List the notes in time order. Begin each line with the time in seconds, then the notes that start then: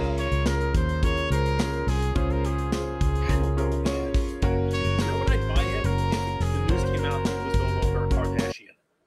Already playing: C#2 C#3 C#4 F4 G#4 A#4
0.03 closed hi-hat
0.18 C#5, closed hi-hat
0.31 C#2, closed hi-hat
0.46 C#4 F4 G#4 A#4, snare, tambourine
0.61 closed hi-hat
0.74 D#2 C5, kick, closed hi-hat
0.89 closed hi-hat
1.03 C#4 F4 G#4 A#4 C#5, kick, closed hi-hat
1.17 closed hi-hat
1.30 C#2 C#4 F4 G#4 A#4 C5, closed hi-hat
1.46 closed hi-hat
1.59 C#4 F4 G#4 A#4, snare, tambourine
1.74 closed hi-hat
1.87 C2 G#4, snare, open hi-hat
2.02 closed hi-hat
2.15 C#2 C#3 C#4 F4 G#4 C5, kick, closed hi-hat
2.30 A#4, closed hi-hat
2.45 G#4, closed hi-hat
2.58 closed hi-hat
2.72 C#4 F4 G#4 C5, snare, tambourine
3.01 C#2, kick, closed hi-hat
3.15 closed hi-hat
3.28 C#2 C#4 F4 G#4 A#4, kick, closed hi-hat
3.43 closed hi-hat
3.57 C#4 F4 G#4 A#4, closed hi-hat
3.72 closed hi-hat
3.85 C#4 F4 G#4 C#5, snare, tambourine
4.14 F1, kick, snare, open hi-hat
4.29 closed hi-hat
4.42 F#1 A#3 C#4 F#4 A#4, kick, closed hi-hat
4.71 C#5, closed hi-hat
4.85 F#1, closed hi-hat
4.99 A#3 C#4 F#4 G#4 A#4, snare, tambourine
5.13 closed hi-hat
5.27 G#1 C5, kick, closed hi-hat
5.41 closed hi-hat
5.56 A#3 C#4 F#4 C5 C#5, kick, closed hi-hat
5.70 closed hi-hat
5.84 F#1 A#3 C#4 F#4 A#4, closed hi-hat
5.98 closed hi-hat
6.12 A#3 C#4 F#4 A#4, snare, tambourine
6.27 closed hi-hat
6.40 F1 G#4, snare, open hi-hat
6.55 closed hi-hat
6.68 F#1 A#3 C#4 F#4 A#4 C5, kick, closed hi-hat
6.83 C5, closed hi-hat
6.97 A#4, closed hi-hat
7.11 closed hi-hat
7.25 A#3 C#4 F#4 A#4, snare, tambourine
7.40 closed hi-hat
7.54 F#1, kick, closed hi-hat
7.68 closed hi-hat
7.82 F#1 A#3 C#4 F#4 A#4, kick, closed hi-hat
8.11 A#3 C#4 F#4 A#4, kick, closed hi-hat
8.24 closed hi-hat
8.39 A#3 C#4 F#4 C#5, snare, tambourine